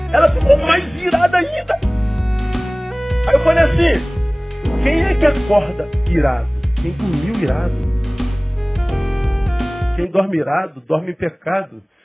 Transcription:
Already playing: C#2 G#3 C4 C#4 E4
0.08 E4
0.27 D#4, kick, ride
0.40 D#2 E3 G3 A#3 C#4, kick, ride
0.98 muted upright bass stroke, ride
1.11 G1, snare, hi-hat pedal, ride
1.68 ride
1.82 G#1 F#3 G#3 B3 D#4 F#4, kick, ride
2.18 kick
2.39 snare, ride
2.53 B1, snare, hi-hat pedal, ride
2.92 B4
3.10 kick, ride
3.24 A#1, ride
3.59 kick
3.81 kick, ride
3.90 A#4
3.94 F#1 G#4, snare, hi-hat pedal, ride
4.16 kick
4.33 G#4
4.51 ride
4.63 G#1 F#3 A#3 B3 D4, kick, ride
4.73 D#4
4.87 snare
5.01 kick
5.22 ride
5.35 A#1, snare, hi-hat pedal, ride
5.93 muted upright bass stroke, kick, ride
6.06 B1, kick, ride
6.63 kick, ride
6.77 C#2, snare, hi-hat pedal, ride
6.99 snare
7.13 snare
7.34 muted upright bass stroke, snare, ride
7.47 G#1 F#3 A#3 B3 D#4, kick, ride
7.83 kick
8.04 snare, ride
8.18 F#1, snare, hi-hat pedal, ride
8.56 G#4
8.75 F4, kick, ride
8.88 F1 D#3 A3 C4 F4 G4, ride
9.24 kick
9.46 F4, muted upright bass stroke, kick, ride
9.59 A1, snare, hi-hat pedal, ride
9.82 kick
9.98 D4

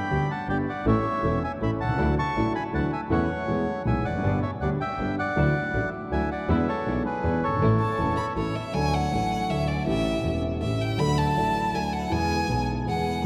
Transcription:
Already playing: G5 B5
0.10 D2 D3 G3 B3 D4 G4
0.31 F#5 A5
0.48 G1 G2 D3 G3 B3 D4 G4 D5 G5
0.69 D5 F#5
0.86 A1 A2 E3 A3 C#4 E4 A4 C#5 E5
1.23 E1 E2 E3 A3 C#4 E4 A4
1.44 E5 G#5
1.61 A1 A2 E3 A3 C#4 E4 A4 E5 B5
1.80 B1 C2 F#5 A5
1.89 C2
1.94 C#2
1.98 D2 D3 E3 F#3 A3 D4 E4 F#4
2.19 A5 C#6
2.35 A1 A2 E3 F#3 A3 D4 E4 F#4
2.55 G#5 B5
2.73 D2 D3 E3 F#3 A3 D4 E4 F#4 F#5 A5
2.93 E5 G#5
3.10 E2 E3 A3 C#4 E4 A4 C#5 F#5
3.47 E2 E3 G#3 B3 E4 G#4
3.85 B1 B2 E3 G#3 B3 E4 G#4 E5 G#5
4.04 F1 D5 F#5
4.09 E2
4.14 F2
4.18 F#2
4.23 G1 G2 D3 G3 B3 D4 G4
4.42 C#5 E5
4.61 D2 D3 G3 B3 D4 G4 D5 F#5
4.81 E5 G5
4.98 G1 G2 D3 G3 B3 D4 G4
5.19 D5 F#5
5.36 D2 D3 E3 F#3 A3 D4 E4 F#4
5.74 A1 A2 E3 F#3 A3 D4 E4 F#4
6.11 D2 D3 E3 F#3 A3 D4 E4 F#4 E5 G#5
6.31 D5 F#5
6.49 E2 E3 G#3 B3 D4 E4 G#4 B4 E5
6.68 A4 C#5
6.86 B1 B2 E3 G#3 B3 D4 E4 G#4
7.06 G#4 B4
7.23 E2 E3 G#3 B3 D4 E4 G#4
7.44 F#1 G1 A4 C#5
7.53 G1 G#1
7.61 A1 A2 E3 A3 C#4 E4 A4
7.80 A5
7.99 E1 E2 E3 A3 C#4 E4
8.17 B5
8.36 A1 A2 E3 A3 C#4 E4 A4 C#5
8.56 E5
8.72 D2 D3 F#3 A3 D4 A4 G#5
8.94 F#5
9.10 A1 A2 F#3 A3 D4 A4
9.48 D2 D3 F#3 A3 D4 E5
9.52 A4
9.68 D5
9.85 A1 A2 E3 A3 C#4 G4 E5
10.22 E1 E2 E3 A3 C#4 G4
10.60 A1 A2 E3 A3 C#4 E5
10.64 G4
10.82 G5
10.97 D2 D3 F#3 A3 D4 A4 B5
11.18 A5
11.34 A1 A2 F#3 A3 D4
11.39 A4
11.72 D2 D3 F#3 A3 D4 A4 G#5
11.93 F#5
12.10 E2 E3 G#3 B3 G#4 G#5
12.48 B1 B2 E3 G#3 B3 G#4
12.85 E2 E3 G#3 B3 F#5
12.89 G#4
13.22 F#3

